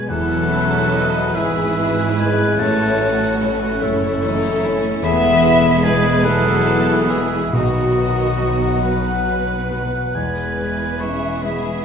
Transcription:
Already playing: B2 F#3 B3 F#4 B4 G#5
0.08 E1 E2 E3 F#3 B3 E4 A4 B4 F#5
0.51 C#4 E4 B4
0.72 E4
0.93 B3 E4 B4 D#5
1.15 B5
1.35 G#1 G#2 E3 G#3 E4 G#4 B4 E5 G#5
1.56 B5
1.78 E4 B4
1.98 G#4
2.18 G#3 E4 B4 G#5
2.39 C#4
2.59 A1 A2 E3 A3 C#4 F#4 A4 C#5 A5
2.80 A3
3.01 F#3 E4 C#5
3.21 C#5
3.41 A3 E4 A4 C#5
3.81 F#1 F#2 A3 E4 A4 C#5 C#6
4.22 E3 D#4 A4 C#5
4.42 C#5
4.63 A3 C#4 E4 C#5
4.83 A3
5.03 E1 E2 E3 G#3 B3 E4 G#4 E5 B5
5.24 E4
5.43 E4 B4
5.83 G#3 E4 B4 E5 G#5
6.04 B5
6.24 E3 F#3 B3 E4 A4 B4 F#5 G#5
6.46 B5
6.67 E4 B4 E5
6.88 G#4
7.10 E3 G#3 E4 G#4 B4 E5
7.31 E4
7.53 B1 B2 D#3 F#3 B3 D#4 F#4 D#5
7.75 F#3
7.97 F#4 B4
8.18 B4
8.40 F#3 F#4 B4
8.62 F#5
8.82 F#3 F#4 B4 F#5 B5
9.05 F#5
9.26 F#4 B4
9.48 B4
9.70 F#3 F#4 B4
9.92 F#3
10.14 E1 E2 E3 G#3 B3 E4 G#4 B4 G#5
10.36 G#3
10.57 E4 B4
10.79 B4
11.00 G#3 C#4 E4 G#4 B4 E5 C#6
11.20 E5
11.41 G#3 B3 E4 G#4 B4 E5 B5
11.63 E5

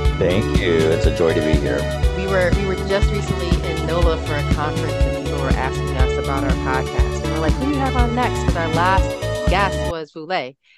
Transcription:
Already playing: A4 F#5
0.05 D2 B3 D4 D#4 F#4 A4 B5 D#6, kick, closed hi-hat
0.30 A1 F#4, closed hi-hat
0.42 D2, closed hi-hat
0.54 kick, snare, closed hi-hat
0.67 A4
0.79 A1, snare, closed hi-hat
0.91 C#5, closed hi-hat
1.04 A1, kick, closed hi-hat
1.16 closed hi-hat
1.29 A1 D#5, closed hi-hat
1.41 closed hi-hat
1.53 D2, kick, snare, closed hi-hat
1.66 D#5, closed hi-hat
1.78 D2 D3 B3 D#4 F#4 A4, closed hi-hat
1.91 D2, closed hi-hat
2.03 D3 G3 B3 E4 F#4 G4 B4 E5, kick, closed hi-hat
2.28 D2, closed hi-hat
2.40 A1, closed hi-hat
2.52 D2 A4, kick, snare, closed hi-hat
2.78 D2, closed hi-hat
2.90 A4, closed hi-hat
3.02 D2, kick, closed hi-hat
3.14 closed hi-hat
3.27 D2 F#4, closed hi-hat
3.39 closed hi-hat
3.51 D2, kick, snare, closed hi-hat
3.64 A4, closed hi-hat
3.77 D2 B3 E4 F#4 G4, closed hi-hat
3.89 D2 B4, closed hi-hat
4.01 D2 D3 C#4 E4 F#4 A4 C#6, kick, closed hi-hat
4.26 A1 A4, closed hi-hat
4.39 D2, closed hi-hat
4.51 A1, kick, snare, closed hi-hat
4.64 B4
4.76 A1, snare, closed hi-hat
4.89 C#5, closed hi-hat
5.00 D2, kick, closed hi-hat
5.13 closed hi-hat
5.26 D2 B4, closed hi-hat
5.38 closed hi-hat
5.50 D2, kick, snare, closed hi-hat
5.63 D3 C#4 E4 F#4 A4, closed hi-hat
5.75 D2, closed hi-hat
5.87 D2, closed hi-hat
5.99 D2 D3 A3 D4 F#4 A4 D5 D6, kick, closed hi-hat
6.24 D2, closed hi-hat
6.37 A1, closed hi-hat
6.49 D2 F#4, kick, snare, closed hi-hat
6.74 D2, closed hi-hat
6.86 F#4, closed hi-hat
6.99 D2, kick, closed hi-hat
7.12 closed hi-hat
7.24 D2 E4, closed hi-hat
7.36 closed hi-hat
7.49 D2, kick, snare, closed hi-hat
7.61 G4, closed hi-hat
7.73 D2 D3 A3 D4 F#4 A4, closed hi-hat
7.86 D2 A4, closed hi-hat
7.98 D2 B3 D4 D#4 F#4 A4 B5 D#6, kick, closed hi-hat
8.23 A1 F#4, closed hi-hat
8.35 D2, closed hi-hat
8.48 A1, kick, snare, closed hi-hat
8.60 A4
8.73 A1, snare, closed hi-hat
8.85 C#5, closed hi-hat
8.98 A1, kick, closed hi-hat
9.10 closed hi-hat
9.22 A1 D#5, closed hi-hat
9.35 closed hi-hat
9.47 D2, kick, snare, closed hi-hat
9.59 D#5, closed hi-hat
9.72 D2 D3 B3 D#4 F#4 A4, closed hi-hat
9.85 D2, closed hi-hat

